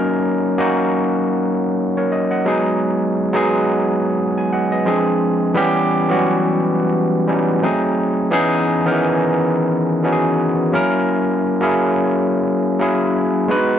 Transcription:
tine electric piano
Already playing: F#3 A#3 C#4 D#4 A#4 C#5
0.58 F#3 A#3 C#4 D#4 F#4
1.97 A#4 C#5
2.12 D#5
2.31 D#5 F#5
2.45 F#3 G#3 B3 D#4 G#4
3.33 F#3 G#3 B3 D#4 G#4
4.38 G#5
4.53 D#5 F#5
4.72 B4 D#5
4.85 F3 G#3 C4 D4 G#4
5.54 E3 G3 B3 C#4 G4
6.08 E3 F#3 B3 C#4 F#4
6.16 G3
7.27 E3 G3 B3 C#4 D#4
7.62 F#3 A3 C4 D#4 G#4
8.31 E3 B3 C#4 D#4 G#4
8.85 D#3 B3 C#4 D#4 A#4
8.91 E3
10.03 E3 B3 C#4 D#4 F#4
10.12 G#4
10.72 F#3 A#3 C#4 E4 A#4
11.60 F#3 A#3 C#4 E4 G#4
12.79 F#3 A#3 C#4 E4 G#4
13.48 G#3 B3 D4 F#4 B4
13.56 D#4

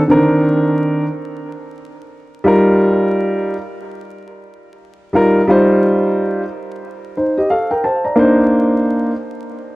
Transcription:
grand piano
0.08 D3 C4 D4 A#4
0.14 D#3
2.44 G3 D#4 F4 A#4
5.13 G3 D#4 F4 A#4
5.47 G3 D#4 F4 C5
7.17 D#4 C5
7.37 G4 D#5
7.50 A4 F5
7.71 A#4 G5
7.84 C5 A5
8.05 D5 A#5
8.16 A#3 D4 D#4 C5

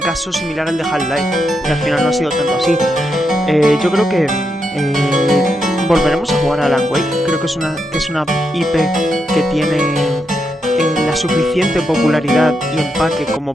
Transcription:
harpsichord
Already playing: C#4
0.02 C#5
0.34 D4 D5
0.67 E4
0.84 F#4
1.00 G4 E5
1.16 F#3 F#5
1.32 E3 G5
1.49 A5
1.65 D3 G5
1.81 C3
1.97 B2 F#5
2.31 E3 E4 E5
2.48 F#4
2.63 G4 C5
2.80 C3 A4
2.96 D3 D5
3.12 E3
3.29 F#3
3.63 A3 F#4
3.80 G3
3.95 F#3
4.28 G3 G4 E5
4.62 F#5
4.78 G5
4.94 D3 F#4 F#5
5.12 E3 C#5
5.28 F#3 B4
5.45 G3
5.61 F#3 E4 A4
5.78 G4
5.95 E3 D4 F#4
6.29 D3 D4 B4
6.62 B2
6.78 G4
6.95 C#3 E4 A4
7.12 B4
7.28 C#5
7.61 E5
7.77 D5
7.94 C#5
8.28 D3 F#4 D5
8.61 E3
8.78 F#3
8.94 E3 G#4 E5
9.11 F#5
9.29 F#3 B4 E5
9.62 E3 D5
9.79 C#5
9.96 D3 B4
10.29 C#3 A4 E5
10.63 B2 G4
10.80 C#5
10.96 A#2 F#4 F#5
11.12 G4
11.29 B2 F#4 E5
11.62 C#3 E4 C#5
11.78 D4
11.94 A#2 C#4
12.28 B2 F#4 D5
12.61 C#3 E5
12.77 D4 F#5
12.95 E3 E4 E5
13.11 D4
13.27 A2 C4

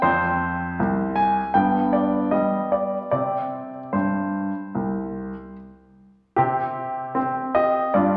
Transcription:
grand piano
0.02 F2 C4 C5
0.80 C2
1.16 G#5
1.54 G2 B3 G5
1.93 D5
2.31 G3 D#5
2.72 D5
3.11 C3 C4 G4 D5
3.93 G2 C5
4.75 C2
6.36 C3 C4 G4
7.15 C4
7.55 G4 D#5
7.94 G2 F4 D5

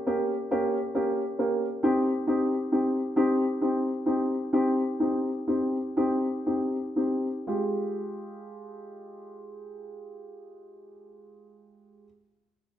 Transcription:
upright piano
0.07 A#3 C#4 G4
0.51 A#3 C#4 G4
0.95 A#3 C#4 G4
1.39 A#3 C#4 G4
1.83 C4 D#4 G4
2.27 C4 D#4 G4
2.72 C4 D#4 G4
3.16 C4 D#4 G4
3.61 C4 D#4 G4
4.06 C4 D#4 G4
4.53 C4 D#4 G4
5.00 C4 D#4 G4
5.48 C4 D#4 G4
5.97 C4 D#4 G4
6.46 C4 D#4 G4
6.96 C4 D#4 G4
7.47 G#3 F4 G4

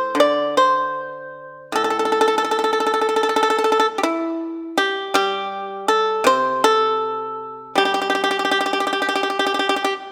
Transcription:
pipa
Already playing: A2 C5
0.15 D3
0.20 D5
0.57 C5
1.72 A2 A4
1.84 A4
1.90 A4
1.99 A4
2.05 A4
2.12 A4
2.21 A4
2.28 A4
2.38 A4
2.44 A4
2.51 A4
2.59 A4
2.64 A4
2.73 A4
2.80 A4
2.87 A4
2.94 A4
3.01 A4
3.09 A4
3.16 A4
3.23 A4
3.29 A4
3.36 A4
3.43 A4
3.50 A4
3.58 A4
3.64 A4
3.72 A4
3.80 A4
3.98 G4
4.03 E4
4.78 G4
5.14 G3 G4
5.88 A4
6.24 C3 C5
6.64 A4
7.75 G3 G4
7.85 G4
7.94 G4
8.02 G4
8.10 G4
8.15 G4
8.24 G4
8.31 G4
8.39 G4
8.45 G4
8.51 G4
8.61 G4
8.66 G4
8.73 G4
8.80 G4
8.87 G4
8.93 G4
9.02 G4
9.09 G4
9.15 G4
9.23 G4
9.30 G4
9.39 G4
9.46 G4
9.54 G4
9.59 G4
9.69 G4
9.76 G4
9.84 G4

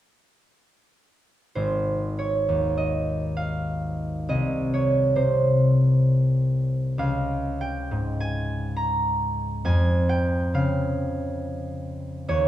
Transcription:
harp
1.55 G#1 C5
2.19 C#5
2.49 D#2
2.77 D#5
3.37 F5
4.29 C2 D#5
4.74 C#5
5.16 C3 C5
6.98 C#2 F5
7.61 G5
7.91 G#2
8.20 G#5
8.76 A#5
9.65 F2 G#5
10.09 G5
10.54 C#3 F5
12.28 D#2 C#5

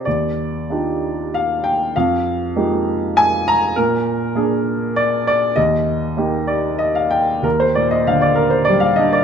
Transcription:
grand piano
0.05 D#2 D5
0.70 D4 D#4 F4 G4
1.34 F5
1.64 G5
1.96 F2 F5
2.56 G#3 A#3 D#4 F4 G4
3.17 G#5
3.48 A#5
3.76 A#2 A#4
4.35 A#3 D4 G#4
4.96 D5
5.27 D5
5.56 D#2 D#5
6.17 A#3 D#4 G4
6.47 D5
6.79 D#5
6.95 F5
7.11 G5
7.42 D#2 A#4
7.60 C5
7.75 A#2 D5
7.91 D#5
8.07 D3 F5
8.22 D5
8.35 A#4
8.50 C5
8.65 G3 D5
8.80 F5
8.96 D4 D#5
9.13 D5

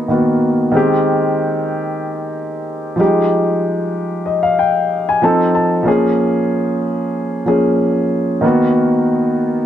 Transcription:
grand piano
Already playing: D#3 A#3 B3 F#4
0.08 D#3 A#3 B3 F#4
0.72 D#3 G#3 C4
0.77 G4
2.96 F3 G3 D#4
3.01 G#3 G4
4.26 D#5
4.43 F5
4.59 G5
5.09 G#5
5.22 F3 C4 D#4 A4 A5
5.55 A5
5.83 F3 A#3 C#4
5.88 G#4
7.46 F3 A#3 C#4 G#4
8.41 D#3 A#3 B3
8.46 F#4

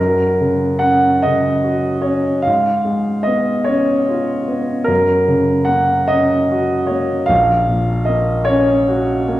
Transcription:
grand piano
Already playing: F#2 A#4
0.41 C#3
0.79 C#4 F#5
1.22 C#3 D#5
1.64 F#4
2.02 C#4 C#5
2.42 F5
2.46 G#2
2.85 G#3
3.23 B3 D#5
3.64 C#4 C#5
4.09 F4
4.48 B3
4.84 F#2 A#4
5.28 C#3
5.65 A#3 F#5
6.08 C#4 D#5
6.52 F#4
6.87 A#3 C#5
7.26 A#1 F5
7.68 A#2
8.05 A#3 D#5
8.45 C#4 C#5
8.88 F#4
9.28 A#3

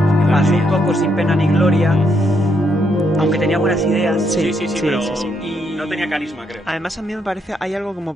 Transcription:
ambient pad
Already playing: G#2 D#3 G3 D4 F4
2.64 G#3 D#4 F4 A#4 C5

